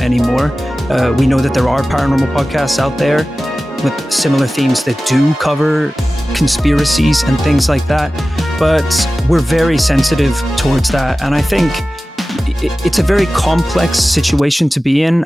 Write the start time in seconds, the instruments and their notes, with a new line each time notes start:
Already playing: 808-style bass A#1, analog polysynth A#3 F4 C5 C#5 G#5, riser
0.18 808-style bass A#1, felt piano G#3 C4 C#4 G#4, analog polysynth A#3 F4 C5 C#5 A#5, muted trumpet D#5, closed hi-hat
0.24 closed hi-hat
0.38 kick, snare, closed hi-hat
0.48 felt piano G#3 C4 C#4 F4
0.58 808-style bass A#1, analog polysynth A#3 F4 C5 C#5 A#5, closed hi-hat
0.70 muted trumpet A#4
0.77 felt piano F#3 G#3 C#4 F4, kick, snare, closed hi-hat
0.90 muted trumpet G#4
0.98 808-style bass D#2, analog polysynth D#3 A#3 F4 F#4 C#5 G#5, muted trumpet G#4, closed hi-hat
1.17 analog polysynth D#3 A#3 F4 F#4 C#5 G#5, felt piano F#3 G#3 C#4 F4, kick, snare, closed hi-hat
1.38 closed hi-hat
1.48 felt piano F#3 G#3 C#4 F4
1.58 kick, snare, closed hi-hat
1.77 808-style bass D#2, analog polysynth D#3 A#3 F4 F#4 C#5 A#5, felt piano F#3 G#3 C#4 F#4, muted trumpet G#4, closed hi-hat
1.84 closed hi-hat
1.90 muted trumpet G#4
1.98 muted trumpet A#4, kick, snare, closed hi-hat
2.08 felt piano F#3 G#3 C#4 F4
2.18 808-style bass D#2, analog polysynth D#3 A#3 F4 F#4 C#5 A#5, closed hi-hat
2.37 felt piano G#3 C4 C#4 F4, kick, snare, closed hi-hat
2.58 808-style bass A#1, analog polysynth A#3 F4 C5 C#5 G#5, closed hi-hat
2.77 808-style bass A#1, felt piano G#3 C4 C#4 F4, analog polysynth A#3 F4 C5 C#5 G#5, kick, snare, closed hi-hat
2.98 snare, closed hi-hat
3.08 felt piano G#3 C4 C#4 F4
3.18 kick, snare, closed hi-hat
3.37 808-style bass A#1, felt piano G#3 C4 C#4 G#4, analog polysynth A#3 F4 C5 C#5 A#5, muted trumpet D#5, snare, closed hi-hat
3.44 closed hi-hat
3.58 kick, snare, closed hi-hat
3.68 felt piano G#3 C4 C#4 F4
3.78 808-style bass A#1, analog polysynth A#3 F4 C5 C#5 A#5, snare, closed hi-hat
3.89 muted trumpet A#4
3.97 felt piano F#3 A3 C#4 D#4, kick, snare, closed hi-hat
4.09 muted trumpet G#4
4.18 808-style bass F1, analog polysynth F3 F4 C#5 D#5 F#5 A5, snare, closed hi-hat
4.37 808-style bass F1, analog polysynth F3 F4 C#5 D#5 F#5 A5, felt piano F#3 A3 C#4 D#4, kick, snare, closed hi-hat
4.49 snare
4.58 snare, closed hi-hat
4.68 felt piano F#3 A3 C#4 D#4, snare
4.78 kick, snare, closed hi-hat
4.89 snare
4.97 808-style bass F1, analog polysynth F3 F4 C#5 D#5 F#5 C6, felt piano F#3 A3 C#4 F4, muted trumpet A4, snare, closed hi-hat
5.04 closed hi-hat
5.10 muted trumpet A4, snare
5.99 808-style bass A#1, analog polysynth A#3 F4 C5 C#5 G#5, kick, closed hi-hat, crash, impact
6.19 closed hi-hat
6.38 closed hi-hat
6.58 808-style bass A#1, analog polysynth A#3 F4 C5 C#5 A#5, muted trumpet D#5, kick, closed hi-hat
6.79 snare, closed hi-hat
6.99 808-style bass A#1, analog polysynth A#3 F4 C5 C#5 A#5, closed hi-hat
7.10 muted trumpet A#4
7.19 closed hi-hat
7.30 muted trumpet G#4
7.39 808-style bass D#2, analog polysynth D#3 A#3 F4 F#4 C#5 G#5, muted trumpet G#4, open hi-hat
7.59 808-style bass D#2, analog polysynth D#3 A#3 F4 F#4 C#5 G#5, kick, closed hi-hat
7.78 closed hi-hat
7.89 kick
7.98 closed hi-hat
8.18 808-style bass D#2, analog polysynth D#3 A#3 F4 F#4 C#5 A#5, muted trumpet G#4, kick, snare, closed hi-hat
8.30 muted trumpet G#4
8.38 muted trumpet A#4, snare, closed hi-hat
8.58 808-style bass D#2, analog polysynth D#3 A#3 F4 F#4 C#5 A#5, kick, closed hi-hat
8.78 closed hi-hat
8.98 808-style bass A#1, analog polysynth A#3 F4 C5 C#5 G#5, snare, open hi-hat
9.18 808-style bass A#1, analog polysynth A#3 F4 C5 C#5 G#5, kick, closed hi-hat
9.39 closed hi-hat
9.59 closed hi-hat
9.78 808-style bass A#1, analog polysynth A#3 F4 C5 C#5 A#5, muted trumpet D#5, kick, closed hi-hat
9.98 snare, closed hi-hat
10.18 808-style bass A#1, analog polysynth A#3 F4 C5 C#5 A#5, closed hi-hat
10.29 muted trumpet A#4
10.39 closed hi-hat
10.50 muted trumpet G#4
10.58 808-style bass F1, analog polysynth F3 F4 C#5 D#5 F#5 A5, open hi-hat
10.78 808-style bass F1, analog polysynth F3 F4 C#5 D#5 F#5 A5, kick, closed hi-hat
10.90 snare
10.99 closed hi-hat
11.09 kick
11.19 closed hi-hat
11.38 808-style bass F1, analog polysynth F3 F4 C#5 D#5 F#5 C6, muted trumpet A4, kick, snare, closed hi-hat
11.49 muted trumpet A4
11.58 snare, closed hi-hat
11.78 kick, closed hi-hat
11.99 closed hi-hat
12.18 snare, open hi-hat
12.29 snare
12.38 808-style bass A#1, analog polysynth A#3 F4 C5 C#5 G#5, kick, closed hi-hat
12.59 closed hi-hat
12.79 closed hi-hat
12.98 808-style bass A#1, analog polysynth A#3 F4 C5 C#5 A#5, muted trumpet D#5, kick, closed hi-hat
13.19 snare, closed hi-hat
13.38 808-style bass A#1, analog polysynth A#3 F4 C5 C#5 A#5, closed hi-hat
13.50 muted trumpet A#4
13.59 closed hi-hat
13.70 muted trumpet G#4
13.78 808-style bass D#2, analog polysynth D#3 A#3 F4 F#4 C#5 G#5, muted trumpet G#4, open hi-hat
13.98 808-style bass D#2, analog polysynth D#3 A#3 F4 F#4 C#5 G#5, kick, closed hi-hat
14.18 closed hi-hat
14.30 kick